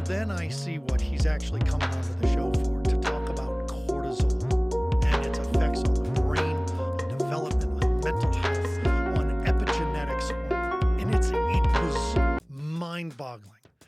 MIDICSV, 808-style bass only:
0, 0, Header, 1, 2, 480
1, 0, Start_track
1, 0, Key_signature, -5, "minor"
1, 0, Tempo, 413793
1, 669, Time_signature, 4, 2, 24, 8
1, 14369, End_track
2, 0, Start_track
2, 0, Title_t, "808-style bass"
2, 0, Program_c, 0, 38
2, 0, Note_on_c, 0, 41, 105
2, 549, Note_on_c, 0, 49, 99
2, 566, Note_off_c, 0, 41, 0
2, 891, Note_off_c, 0, 49, 0
2, 1028, Note_on_c, 0, 37, 103
2, 1374, Note_off_c, 0, 37, 0
2, 1387, Note_on_c, 0, 34, 104
2, 1749, Note_on_c, 0, 46, 100
2, 1766, Note_off_c, 0, 34, 0
2, 1863, Note_off_c, 0, 46, 0
2, 1868, Note_on_c, 0, 41, 105
2, 2560, Note_off_c, 0, 41, 0
2, 2589, Note_on_c, 0, 34, 112
2, 2934, Note_off_c, 0, 34, 0
2, 2949, Note_on_c, 0, 32, 101
2, 3295, Note_off_c, 0, 32, 0
2, 3308, Note_on_c, 0, 34, 104
2, 4702, Note_off_c, 0, 34, 0
2, 4869, Note_on_c, 0, 34, 109
2, 5109, Note_on_c, 0, 49, 99
2, 5127, Note_off_c, 0, 34, 0
2, 5223, Note_off_c, 0, 49, 0
2, 5228, Note_on_c, 0, 34, 106
2, 5589, Note_on_c, 0, 41, 103
2, 5607, Note_off_c, 0, 34, 0
2, 5703, Note_off_c, 0, 41, 0
2, 5708, Note_on_c, 0, 34, 105
2, 5824, Note_off_c, 0, 34, 0
2, 5829, Note_on_c, 0, 34, 113
2, 6309, Note_on_c, 0, 37, 100
2, 6326, Note_off_c, 0, 34, 0
2, 6423, Note_off_c, 0, 37, 0
2, 6429, Note_on_c, 0, 34, 113
2, 6774, Note_off_c, 0, 34, 0
2, 6789, Note_on_c, 0, 34, 108
2, 7029, Note_on_c, 0, 49, 100
2, 7046, Note_off_c, 0, 34, 0
2, 7143, Note_off_c, 0, 49, 0
2, 7148, Note_on_c, 0, 41, 105
2, 8228, Note_on_c, 0, 49, 96
2, 8246, Note_off_c, 0, 41, 0
2, 8570, Note_off_c, 0, 49, 0
2, 8709, Note_on_c, 0, 37, 101
2, 9054, Note_off_c, 0, 37, 0
2, 9068, Note_on_c, 0, 34, 102
2, 9429, Note_on_c, 0, 46, 101
2, 9446, Note_off_c, 0, 34, 0
2, 9543, Note_off_c, 0, 46, 0
2, 9548, Note_on_c, 0, 41, 109
2, 10240, Note_off_c, 0, 41, 0
2, 10269, Note_on_c, 0, 34, 112
2, 10614, Note_off_c, 0, 34, 0
2, 10629, Note_on_c, 0, 32, 104
2, 10974, Note_off_c, 0, 32, 0
2, 10988, Note_on_c, 0, 34, 101
2, 12382, Note_off_c, 0, 34, 0
2, 12548, Note_on_c, 0, 34, 107
2, 12789, Note_on_c, 0, 49, 101
2, 12806, Note_off_c, 0, 34, 0
2, 12903, Note_off_c, 0, 49, 0
2, 12908, Note_on_c, 0, 34, 104
2, 13268, Note_on_c, 0, 41, 100
2, 13286, Note_off_c, 0, 34, 0
2, 13383, Note_off_c, 0, 41, 0
2, 13388, Note_on_c, 0, 34, 105
2, 13504, Note_off_c, 0, 34, 0
2, 13508, Note_on_c, 0, 34, 112
2, 13988, Note_on_c, 0, 37, 98
2, 14005, Note_off_c, 0, 34, 0
2, 14102, Note_off_c, 0, 37, 0
2, 14108, Note_on_c, 0, 34, 115
2, 14369, Note_off_c, 0, 34, 0
2, 14369, End_track
0, 0, End_of_file